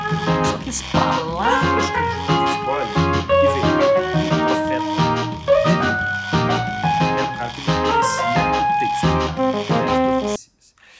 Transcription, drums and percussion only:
0.11 high conga
0.27 high conga, short guiro
0.44 low conga, short guiro
0.61 long guiro
0.94 high conga, low conga, short guiro
1.11 short guiro
1.28 long guiro
1.61 high conga, short guiro
1.79 short guiro
1.95 long guiro
2.29 high conga, short guiro
2.46 short guiro
2.62 long guiro
2.96 high conga, short guiro
3.13 low conga, short guiro
3.30 long guiro
3.63 high conga, low conga, short guiro
3.81 short guiro
3.97 long guiro
4.14 high conga
4.31 high conga, short guiro
4.48 short guiro
4.65 long guiro
4.98 high conga, short guiro
5.16 short guiro
5.32 long guiro
5.66 high conga, short guiro
5.82 low conga, short guiro
5.99 long guiro
6.33 high conga, low conga, short guiro
6.50 short guiro
6.67 long guiro
6.83 high conga
7.00 high conga, short guiro
7.17 short guiro
7.34 long guiro
7.67 high conga, short guiro
7.85 short guiro
8.02 long guiro
8.35 high conga, short guiro
8.53 short guiro
8.70 long guiro
9.03 high conga, low conga, short guiro
9.20 short guiro
9.36 high conga, long guiro
9.69 high conga, short guiro
9.87 short guiro
10.04 high conga, long guiro

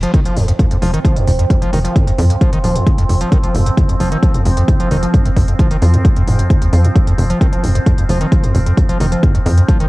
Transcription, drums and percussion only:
0.03 closed hi-hat
0.14 kick, closed hi-hat
0.25 closed hi-hat
0.37 open hi-hat
0.48 closed hi-hat
0.59 kick, closed hi-hat
0.71 closed hi-hat
0.82 open hi-hat
0.94 closed hi-hat
1.05 kick, closed hi-hat
1.17 closed hi-hat
1.28 open hi-hat
1.39 closed hi-hat
1.50 kick, closed hi-hat
1.62 closed hi-hat
1.73 open hi-hat
1.85 closed hi-hat
1.96 kick, closed hi-hat
2.07 closed hi-hat
2.18 open hi-hat
2.30 closed hi-hat
2.41 kick, closed hi-hat
2.53 closed hi-hat
2.64 open hi-hat
2.75 closed hi-hat
2.87 kick, closed hi-hat
2.98 closed hi-hat
3.09 open hi-hat
3.21 closed hi-hat
3.32 kick, closed hi-hat
3.44 closed hi-hat
3.55 open hi-hat
3.66 closed hi-hat
3.77 kick, closed hi-hat
3.89 closed hi-hat
4.00 open hi-hat
4.12 closed hi-hat
4.23 kick, closed hi-hat
4.35 closed hi-hat
4.46 open hi-hat
4.57 closed hi-hat
4.68 kick, closed hi-hat
4.80 closed hi-hat
4.91 open hi-hat
5.03 closed hi-hat
5.14 kick, closed hi-hat
5.25 closed hi-hat
5.37 kick, open hi-hat
5.48 closed hi-hat
5.59 kick, closed hi-hat
5.71 closed hi-hat
5.82 open hi-hat
5.94 closed hi-hat
6.05 kick, closed hi-hat
6.16 closed hi-hat
6.27 open hi-hat
6.39 closed hi-hat
6.50 kick, closed hi-hat
6.62 closed hi-hat
6.73 open hi-hat
6.85 closed hi-hat
6.96 kick, closed hi-hat
7.07 closed hi-hat
7.18 open hi-hat
7.30 closed hi-hat
7.41 kick, closed hi-hat
7.53 closed hi-hat
7.64 open hi-hat
7.75 closed hi-hat
7.87 kick, closed hi-hat
7.98 closed hi-hat
8.09 open hi-hat
8.21 closed hi-hat
8.32 kick, closed hi-hat
8.44 closed hi-hat
8.55 open hi-hat
8.66 closed hi-hat
8.77 kick, closed hi-hat
8.89 closed hi-hat
9.00 open hi-hat
9.12 closed hi-hat
9.23 kick, closed hi-hat
9.35 closed hi-hat
9.46 open hi-hat
9.57 closed hi-hat
9.68 kick, closed hi-hat
9.80 closed hi-hat

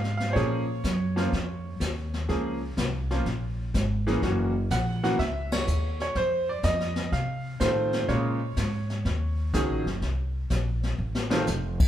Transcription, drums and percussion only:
0.04 snare
0.20 snare
0.36 brush sweep, kick, snare
0.84 kick, snare, hi-hat pedal
1.17 snare
1.32 brush sweep, kick, snare
1.81 kick, snare, hi-hat pedal
2.14 snare
2.29 brush sweep, kick, snare
2.77 kick, snare, hi-hat pedal
3.10 snare
3.26 brush sweep, kick, snare
3.74 kick, snare, hi-hat pedal
4.07 snare
4.22 brush sweep, kick, snare
4.70 kick, snare, hi-hat pedal
5.04 snare
5.19 brush sweep, kick, snare
5.52 snare, ride
5.67 hi-hat pedal
6.00 snare
6.15 brush sweep, kick, snare
6.63 kick, snare, hi-hat pedal
6.80 snare
6.96 snare
7.12 brush sweep, kick, snare
7.60 kick, snare, hi-hat pedal
7.93 snare
8.08 brush sweep, kick, snare
8.57 kick, snare, hi-hat pedal
8.90 snare
9.05 brush sweep, kick, snare
9.54 kick, snare, hi-hat pedal
9.87 snare
10.02 brush sweep, kick, snare
10.50 kick, snare, hi-hat pedal
10.83 snare
11.15 snare
11.31 snare
11.47 snare, hi-hat pedal
11.80 kick, crash

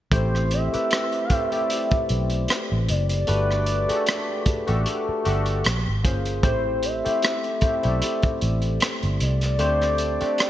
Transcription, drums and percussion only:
0.12 kick, closed hi-hat
0.35 cross-stick
0.51 closed hi-hat
0.74 closed hi-hat
0.91 cross-stick, closed hi-hat
1.12 closed hi-hat
1.30 kick, closed hi-hat
1.52 closed hi-hat
1.70 closed hi-hat
1.91 kick, closed hi-hat
2.09 closed hi-hat
2.30 closed hi-hat
2.48 cross-stick, closed hi-hat
2.89 closed hi-hat
3.09 closed hi-hat
3.27 closed hi-hat
3.51 cross-stick
3.66 closed hi-hat
3.89 closed hi-hat
4.06 cross-stick, closed hi-hat
4.46 kick, closed hi-hat
4.68 closed hi-hat
4.86 closed hi-hat
5.25 closed hi-hat
5.46 closed hi-hat
5.64 cross-stick, closed hi-hat
6.05 kick, closed hi-hat
6.26 closed hi-hat
6.43 kick, closed hi-hat
6.83 closed hi-hat
7.06 closed hi-hat
7.22 cross-stick, closed hi-hat
7.44 closed hi-hat
7.61 kick, closed hi-hat
7.83 closed hi-hat
8.02 closed hi-hat
8.22 kick, closed hi-hat
8.41 closed hi-hat
8.62 closed hi-hat
8.80 cross-stick, closed hi-hat
9.03 closed hi-hat
9.20 closed hi-hat
9.41 cross-stick, closed hi-hat
9.59 closed hi-hat
9.81 cross-stick, closed hi-hat
9.98 closed hi-hat
10.21 closed hi-hat
10.38 cross-stick, closed hi-hat

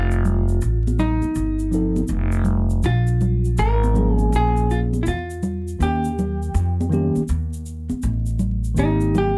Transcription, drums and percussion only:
0.11 shaker
0.25 low conga, shaker
0.48 shaker
0.61 shaker
0.87 high conga, shaker
0.99 low conga, shaker
1.22 high conga, shaker
1.35 shaker
1.59 shaker
1.73 shaker
1.96 high conga, shaker
2.08 shaker
2.32 shaker
2.45 low conga, shaker
2.70 shaker
2.83 shaker
3.07 shaker
3.21 low conga, shaker
3.45 shaker
3.57 shaker
3.84 high conga, shaker
3.95 low conga, shaker
4.19 high conga, shaker
4.33 shaker
4.57 shaker
4.70 shaker
4.93 high conga, shaker
5.06 shaker
5.30 shaker
5.43 low conga, shaker
5.68 shaker
5.81 shaker
6.04 shaker
6.19 low conga, shaker
6.42 shaker
6.55 shaker
6.81 high conga, shaker
6.92 low conga, shaker
7.16 high conga, shaker
7.28 shaker
7.53 shaker
7.66 shaker
7.90 high conga, shaker
8.02 shaker
8.26 shaker
8.39 low conga, shaker
8.64 shaker
8.77 shaker
9.00 shaker
9.15 low conga, shaker

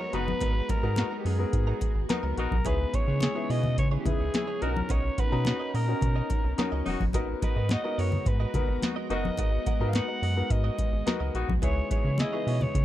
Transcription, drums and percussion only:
0.13 closed hi-hat
0.28 high conga
0.41 kick, closed hi-hat, muted conga
0.69 kick, closed hi-hat, muted conga
0.96 snare, closed hi-hat, high conga
1.26 open hi-hat
1.53 kick, closed hi-hat
1.81 kick, closed hi-hat, muted conga
2.09 snare, closed hi-hat, high conga
2.38 closed hi-hat
2.51 kick, high conga
2.65 kick, closed hi-hat, muted conga
2.93 kick, closed hi-hat, muted conga
3.21 snare, closed hi-hat, high conga
3.50 open hi-hat
3.63 low conga
3.78 kick, closed hi-hat
4.05 kick, closed hi-hat, muted conga, low conga
4.34 snare, closed hi-hat, high conga
4.62 closed hi-hat
4.76 high conga
4.89 kick, closed hi-hat, muted conga
5.18 kick, closed hi-hat, muted conga
5.45 snare, closed hi-hat, high conga
5.75 open hi-hat
6.01 kick, closed hi-hat, low conga
6.30 kick, closed hi-hat, muted conga
6.58 snare, closed hi-hat, high conga
6.86 open hi-hat, high conga
7.00 kick, high conga
7.13 kick, closed hi-hat, muted conga
7.42 kick, closed hi-hat, muted conga
7.69 snare, closed hi-hat, high conga
7.99 open hi-hat
8.12 low conga
8.26 kick, closed hi-hat, muted conga
8.54 kick, closed hi-hat, muted conga, low conga
8.82 snare, closed hi-hat, high conga
9.10 closed hi-hat
9.25 high conga
9.37 kick, closed hi-hat, muted conga
9.66 kick, closed hi-hat, muted conga
9.93 snare, closed hi-hat, high conga
10.23 open hi-hat
10.50 kick, closed hi-hat
10.79 kick, closed hi-hat, muted conga
11.07 snare, closed hi-hat, high conga
11.35 closed hi-hat
11.49 kick, high conga
11.62 kick, closed hi-hat, muted conga
11.91 kick, closed hi-hat, muted conga
12.18 snare, closed hi-hat, high conga
12.48 open hi-hat
12.61 low conga
12.74 kick, closed hi-hat, muted conga

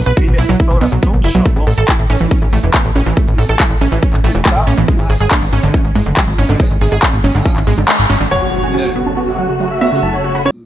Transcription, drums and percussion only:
0.06 closed hi-hat
0.17 kick, closed hi-hat
0.28 closed hi-hat
0.39 open hi-hat
0.49 closed hi-hat
0.60 kick, closed hi-hat
0.71 closed hi-hat
0.81 open hi-hat
0.92 closed hi-hat
1.03 kick, closed hi-hat
1.14 closed hi-hat
1.24 open hi-hat
1.35 closed hi-hat
1.46 kick, closed hi-hat
1.56 closed hi-hat
1.67 open hi-hat
1.78 closed hi-hat
1.88 kick, clap, closed hi-hat
1.99 closed hi-hat
2.10 open hi-hat
2.21 closed hi-hat
2.31 kick, closed hi-hat
2.42 closed hi-hat
2.53 open hi-hat
2.63 closed hi-hat
2.74 kick, clap, closed hi-hat
2.85 closed hi-hat
2.96 open hi-hat
3.06 closed hi-hat
3.17 kick, closed hi-hat
3.28 closed hi-hat
3.38 open hi-hat
3.49 closed hi-hat
3.60 kick, clap, closed hi-hat
3.71 closed hi-hat
3.81 open hi-hat
3.92 closed hi-hat
4.03 kick, closed hi-hat
4.13 clap, closed hi-hat
4.24 open hi-hat
4.35 closed hi-hat
4.46 kick, clap, closed hi-hat
4.56 closed hi-hat
4.67 open hi-hat
4.78 closed hi-hat
4.88 kick, closed hi-hat
4.99 closed hi-hat
5.10 open hi-hat
5.31 kick, clap, closed hi-hat
5.42 closed hi-hat
5.53 open hi-hat
5.63 closed hi-hat
5.74 kick, closed hi-hat
5.85 closed hi-hat
5.95 open hi-hat
6.06 closed hi-hat
6.17 kick, clap, closed hi-hat
6.28 closed hi-hat
6.38 open hi-hat
6.49 closed hi-hat
6.60 kick, closed hi-hat
6.70 closed hi-hat
6.81 open hi-hat
6.92 closed hi-hat
7.03 kick, clap, closed hi-hat
7.13 closed hi-hat
7.24 open hi-hat
7.35 closed hi-hat
7.46 kick, closed hi-hat
7.56 clap, closed hi-hat
7.67 open hi-hat
7.78 closed hi-hat
7.89 clap, closed hi-hat
7.99 closed hi-hat
8.10 open hi-hat
8.21 closed hi-hat

